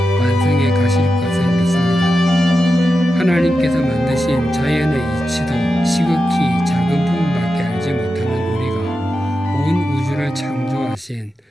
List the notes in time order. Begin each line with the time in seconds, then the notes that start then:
Already playing: G2 G3 B4 D6
0.17 B3 B5
0.41 G5
0.66 D5
0.95 G5
1.22 F2 G3 B4 D5
1.48 D5
1.74 F5
2.02 G5
2.27 B3 F5
2.51 D5
2.78 B4
3.03 D5
3.31 C5
3.35 D#2 C4 C5
3.58 D#5
3.83 G5
3.88 G#3
4.12 C6
4.38 G5
4.43 A#3 G4
4.66 D#5
4.95 C5
5.21 D#5
5.49 F2 D5
5.53 G#4
5.76 F5
6.05 G4 G#5
6.32 D6
6.60 G#3 G#4 G#5
6.87 F5
7.13 D5
7.42 F5
7.69 F#2 A3 F#4 D5
7.99 F#5
8.26 E4 A5
8.55 C6
8.85 G2 B3 D4 F5
9.13 G5
9.45 D4 B5
9.75 D6
10.10 C4 D#4 D#5
10.14 C3
10.42 G5
10.75 C6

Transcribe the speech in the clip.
완성해 가실 것을 믿습니다. 하나님께서 만드신 자연의 이치도 지극히 작은 부분밖에 알지 못하는 우리가 온 우주를 창조하신